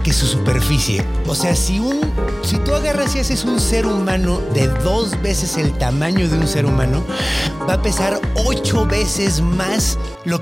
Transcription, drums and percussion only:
0.10 finger snap, high conga, shaker
0.21 open hi-hat, tambourine
0.36 snare, shaker
0.47 kick, tambourine, shaker
0.62 finger snap, shaker
0.73 open hi-hat, tambourine
0.88 closed hi-hat, high conga, shaker
0.99 finger snap, kick, snare, tambourine, shaker
1.14 closed hi-hat, shaker
1.25 open hi-hat, tambourine, low conga
1.40 shaker
1.50 kick, tambourine, high conga, shaker
1.66 shaker
1.76 open hi-hat, tambourine
1.92 finger snap, snare, shaker
2.02 finger snap, kick, snare, tambourine, shaker
2.17 closed hi-hat, high conga, shaker
2.28 finger snap, open hi-hat, tambourine
2.43 shaker
2.54 kick, tambourine, shaker
2.69 finger snap, snare, shaker
2.80 open hi-hat, tambourine
2.94 high conga, shaker
3.06 finger snap, kick, snare, tambourine, shaker
3.21 closed hi-hat, shaker
3.31 open hi-hat, tambourine, low conga
3.47 shaker
3.57 kick, open hi-hat, high conga, shaker
3.73 shaker
3.83 finger snap, open hi-hat, tambourine
3.99 snare, shaker
4.09 finger snap, kick, snare, tambourine, shaker
4.24 finger snap, high conga, shaker
4.35 open hi-hat, tambourine
4.50 snare, shaker
4.61 kick, tambourine, shaker
4.76 finger snap, shaker
4.87 open hi-hat, tambourine
5.02 closed hi-hat, high conga, shaker
5.13 finger snap, kick, snare, tambourine, shaker
5.27 closed hi-hat, shaker
5.38 open hi-hat, tambourine, low conga
5.54 shaker
5.64 kick, tambourine, high conga, shaker
5.79 shaker
5.90 snare, open hi-hat, tambourine
6.05 finger snap, closed hi-hat, shaker
6.16 finger snap, kick, snare, tambourine, shaker
6.31 closed hi-hat, high conga, shaker
6.42 finger snap, open hi-hat, tambourine
6.57 shaker
6.67 kick, tambourine, shaker
6.83 finger snap, snare, shaker
6.94 open hi-hat, tambourine
7.09 high conga, shaker
7.19 finger snap, kick, snare, tambourine, shaker
7.35 closed hi-hat, shaker
7.45 open hi-hat, tambourine, low conga
7.61 shaker
7.71 kick, open hi-hat, high conga, shaker
7.86 shaker
7.97 finger snap, open hi-hat, tambourine
8.12 snare, shaker
8.23 finger snap, kick, snare, tambourine, shaker
8.38 finger snap, high conga, shaker
8.49 open hi-hat, tambourine
8.64 snare, shaker
8.75 kick, tambourine, shaker
8.90 finger snap, shaker
9.01 open hi-hat, tambourine
9.15 closed hi-hat, high conga, shaker
9.26 finger snap, kick, snare, tambourine, shaker
9.41 closed hi-hat, shaker
9.52 open hi-hat, tambourine, low conga
9.68 shaker
9.78 kick, tambourine, high conga, shaker
9.93 shaker
10.04 open hi-hat, tambourine

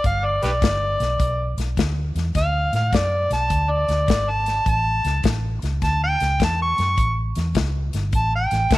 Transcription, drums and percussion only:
0.04 kick, closed hi-hat
0.42 snare, closed hi-hat
0.62 kick, snare, closed hi-hat
1.00 snare, closed hi-hat
1.20 kick, closed hi-hat
1.58 snare, closed hi-hat
1.77 kick, snare, closed hi-hat
2.16 snare, closed hi-hat
2.35 kick, snare, closed hi-hat
2.73 snare, closed hi-hat
2.93 kick, snare, closed hi-hat
3.31 snare, closed hi-hat
3.50 kick, closed hi-hat
3.88 snare, closed hi-hat
4.08 kick, snare, closed hi-hat
4.46 snare, closed hi-hat
4.66 kick, closed hi-hat
5.04 snare, closed hi-hat
5.24 kick, snare, closed hi-hat
5.62 snare, closed hi-hat
5.82 kick, snare, closed hi-hat
6.20 snare, closed hi-hat
6.40 kick, snare, closed hi-hat
6.78 snare, closed hi-hat
6.98 kick, closed hi-hat
7.35 snare, closed hi-hat
7.55 kick, snare, closed hi-hat
7.93 snare, closed hi-hat
8.13 kick, closed hi-hat
8.51 snare, closed hi-hat
8.71 kick, snare, closed hi-hat

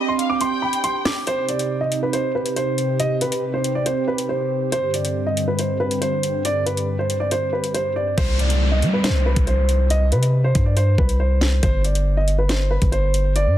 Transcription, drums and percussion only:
0.19 closed hi-hat
0.41 closed hi-hat
0.73 closed hi-hat
0.84 closed hi-hat
1.05 cross-stick, snare, open hi-hat
1.27 closed hi-hat
1.49 closed hi-hat
1.59 closed hi-hat
1.92 closed hi-hat
2.13 closed hi-hat
2.46 closed hi-hat
2.56 closed hi-hat
2.78 closed hi-hat
3.00 closed hi-hat
3.21 closed hi-hat
3.32 closed hi-hat
3.64 closed hi-hat
3.86 closed hi-hat
4.18 closed hi-hat
4.72 closed hi-hat
4.94 closed hi-hat
5.05 closed hi-hat
5.37 closed hi-hat
5.59 closed hi-hat
5.91 closed hi-hat
6.02 closed hi-hat
6.23 closed hi-hat
6.45 closed hi-hat
6.67 closed hi-hat
6.77 closed hi-hat
7.10 closed hi-hat
7.31 closed hi-hat
7.64 closed hi-hat
7.75 closed hi-hat
8.18 kick, closed hi-hat, crash
8.39 closed hi-hat
8.50 closed hi-hat
8.82 closed hi-hat
9.04 snare, closed hi-hat
9.36 kick, closed hi-hat
9.47 closed hi-hat
9.69 closed hi-hat
9.90 closed hi-hat
10.12 closed hi-hat
10.23 closed hi-hat
10.55 kick, closed hi-hat
10.77 closed hi-hat
10.98 kick
11.09 closed hi-hat
11.41 snare
11.63 kick, closed hi-hat
11.85 closed hi-hat
11.95 closed hi-hat
12.28 closed hi-hat
12.49 snare, closed hi-hat
12.82 kick, closed hi-hat
12.92 closed hi-hat
13.14 closed hi-hat
13.36 closed hi-hat

